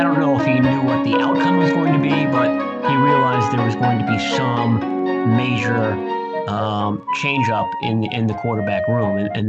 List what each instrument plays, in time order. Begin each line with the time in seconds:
Already playing: double bass section C#2, cello section C#2, french horn section A#3 C#4, harpsichord C#4, viola section C#4, clarinet C#4, flute C#5
0.15 violin section C#4 C#5 A#5
0.39 double bass section G1, cello section G2, french horn section C#4 D#4, harpsichord D#4, clarinet D#4, viola section D#4, flute D#5
0.63 harpsichord C#4, viola section C#4, clarinet C#4, violin section D#4 C#5 A#5, flute C#5
0.88 violin section D#4 C#5 A#5, viola section C#5, harpsichord C#5, clarinet C#5, flute C#6
1.12 double bass section G1, cello section G2, clarinet B4, viola section B4, harpsichord B4, flute B5
1.36 violin section D#4 C#5 A#5, clarinet A#4, viola section A#4, harpsichord A#4, flute A#5
1.61 violin section D#4 C#5 A#5
1.85 double bass section G#1, cello section G#2, clarinet F4, viola section F4, harpsichord F4, flute F5
2.09 violin section D#4 B4 G#5, clarinet D#4, viola section D#4, harpsichord D#4, flute D#5
2.34 violin section D#4 B4 G#5, harpsichord D#5, clarinet D#5, viola section D#5, flute D#6
2.59 double bass section D#2, cello section D#2, french horn section B3, clarinet C#5, viola section C#5, harpsichord C#5, flute C#6
2.83 violin section D#4 B4 G#5, viola section B4, clarinet B4, harpsichord B4, flute B5
3.08 violin section D#4 B4 G#5
3.32 double bass section C#2, cello section C#3, french horn section A#3 C#4, clarinet G#4, viola section G#4, harpsichord G#4, flute G#5
3.57 violin section C#4 C#5 A#5, clarinet F#4, viola section F#4, harpsichord F#4, flute F#5
3.81 violin section C#4 C#5 A#5, clarinet F#5, viola section F#5, harpsichord F#5, flute F#6
4.06 double bass section C#2, cello section C#3, french horn section B3, clarinet F5, viola section F5, harpsichord F5, flute F6
4.31 violin section C#4 C#5 B5, clarinet A#4, viola section A#4, harpsichord A#4, flute A#5
4.57 violin section C#4 C#5 B5, clarinet G#4, harpsichord G#4, viola section G#4, flute G#5
4.81 double bass section F#1, cello section F#2, french horn section A#3, clarinet F#4, harpsichord F#4, viola section F#4, flute F#5
5.07 violin section C#4 C#5 A#5
5.33 violin section C#4 C#5 A#5
5.57 double bass section C#2, cello section C#2, violin section B3
5.82 violin section A#3 A#5
6.08 violin section A#4 A#5
6.33 double bass section F#1, cello section F#2, flute D#5
6.58 flute C#5
6.82 viola section C#4, violin section A#4 C#5, flute C#6
7.07 double bass section C#2, cello section C#2, flute B5
7.33 flute A#5
7.57 viola section C#4, violin section A#4 C#5
7.81 double bass section F#1, cello section F#2, flute G#5
8.07 flute F#5
8.31 viola section D#4, violin section G#4 C5, flute F5
8.55 double bass section F#1, cello section F#2, flute D#5
9.04 viola section D#4, violin section G#4 C5
9.29 double bass section F1, cello section F2, flute F5